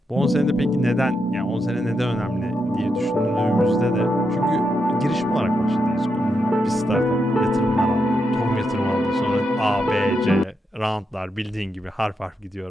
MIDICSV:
0, 0, Header, 1, 4, 480
1, 0, Start_track
1, 0, Tempo, 419580
1, 257, Time_signature, 4, 2, 24, 8
1, 11937, End_track
2, 0, Start_track
2, 0, Title_t, "Harp"
2, 0, Program_c, 0, 46
2, 257, Note_on_c, 0, 59, 91
2, 736, Note_on_c, 0, 69, 92
2, 1216, Note_on_c, 0, 81, 94
2, 3602, Note_off_c, 0, 69, 0
2, 3616, Note_on_c, 0, 69, 85
2, 3810, Note_off_c, 0, 59, 0
2, 4097, Note_off_c, 0, 81, 0
2, 4097, Note_on_c, 0, 59, 93
2, 4572, Note_off_c, 0, 69, 0
2, 4576, Note_on_c, 0, 69, 91
2, 5056, Note_on_c, 0, 81, 92
2, 7443, Note_off_c, 0, 69, 0
2, 7457, Note_on_c, 0, 69, 84
2, 7650, Note_off_c, 0, 59, 0
2, 7937, Note_off_c, 0, 81, 0
2, 7937, Note_on_c, 0, 59, 85
2, 8412, Note_off_c, 0, 69, 0
2, 8417, Note_on_c, 0, 69, 88
2, 8896, Note_on_c, 0, 81, 92
2, 11283, Note_off_c, 0, 69, 0
2, 11297, Note_on_c, 0, 69, 83
2, 11490, Note_off_c, 0, 59, 0
2, 11777, Note_off_c, 0, 81, 0
2, 11777, Note_on_c, 0, 55, 87
2, 11937, Note_off_c, 0, 55, 0
2, 11937, Note_off_c, 0, 69, 0
2, 11937, End_track
3, 0, Start_track
3, 0, Title_t, "Tine electric piano"
3, 0, Program_c, 1, 4
3, 183, Note_on_c, 1, 54, 76
3, 227, Note_on_c, 1, 57, 68
3, 271, Note_on_c, 1, 59, 67
3, 314, Note_on_c, 1, 62, 81
3, 459, Control_c, 1, 64, 127
3, 3385, Note_on_c, 1, 71, 68
3, 3604, Note_off_c, 1, 71, 0
3, 3610, Note_on_c, 1, 74, 79
3, 3836, Note_off_c, 1, 74, 0
3, 3859, Note_on_c, 1, 78, 71
3, 4014, Note_off_c, 1, 54, 0
3, 4026, Note_on_c, 1, 54, 71
3, 4036, Note_off_c, 1, 57, 0
3, 4058, Note_off_c, 1, 59, 0
3, 4070, Note_on_c, 1, 57, 70
3, 4080, Note_off_c, 1, 62, 0
3, 4081, Note_off_c, 1, 78, 0
3, 4114, Note_on_c, 1, 59, 72
3, 4158, Note_on_c, 1, 64, 82
3, 7856, Note_off_c, 1, 54, 0
3, 7859, Note_off_c, 1, 57, 0
3, 7873, Note_on_c, 1, 57, 76
3, 7900, Note_off_c, 1, 59, 0
3, 7916, Note_on_c, 1, 59, 70
3, 7922, Note_off_c, 1, 64, 0
3, 7951, Control_c, 1, 64, 0
3, 7961, Note_on_c, 1, 60, 71
3, 8004, Note_on_c, 1, 64, 76
3, 8159, Control_c, 1, 64, 127
3, 11459, Note_off_c, 1, 57, 0
3, 11481, Note_off_c, 1, 59, 0
3, 11498, Note_on_c, 1, 57, 57
3, 11503, Note_off_c, 1, 60, 0
3, 11520, Note_on_c, 1, 59, 51
3, 11525, Note_off_c, 1, 64, 0
3, 11542, Note_on_c, 1, 60, 54
3, 11564, Note_on_c, 1, 66, 64
3, 11718, Note_on_c, 1, 55, 67
3, 11747, Note_off_c, 1, 59, 0
3, 11758, Note_off_c, 1, 57, 0
3, 11761, Note_on_c, 1, 59, 72
3, 11779, Note_off_c, 1, 60, 0
3, 11790, Note_off_c, 1, 66, 0
3, 11795, Control_c, 1, 64, 0
3, 11805, Note_on_c, 1, 62, 66
3, 11849, Note_on_c, 1, 64, 83
3, 11937, Note_off_c, 1, 55, 0
3, 11937, Note_off_c, 1, 59, 0
3, 11937, Note_off_c, 1, 62, 0
3, 11937, Note_off_c, 1, 64, 0
3, 11937, End_track
4, 0, Start_track
4, 0, Title_t, "String section"
4, 0, Program_c, 2, 48
4, 257, Note_on_c, 2, 47, 77
4, 257, Note_on_c, 2, 62, 88
4, 258, Note_on_c, 2, 57, 73
4, 7891, Note_off_c, 2, 47, 0
4, 7891, Note_off_c, 2, 62, 0
4, 7936, Note_on_c, 2, 48, 79
4, 7937, Note_on_c, 2, 71, 92
4, 11732, Note_off_c, 2, 57, 0
4, 11738, Note_off_c, 2, 48, 0
4, 11778, Note_on_c, 2, 43, 79
4, 11778, Note_on_c, 2, 52, 72
4, 11937, Note_off_c, 2, 43, 0
4, 11937, Note_off_c, 2, 52, 0
4, 11937, Note_off_c, 2, 71, 0
4, 11937, End_track
0, 0, End_of_file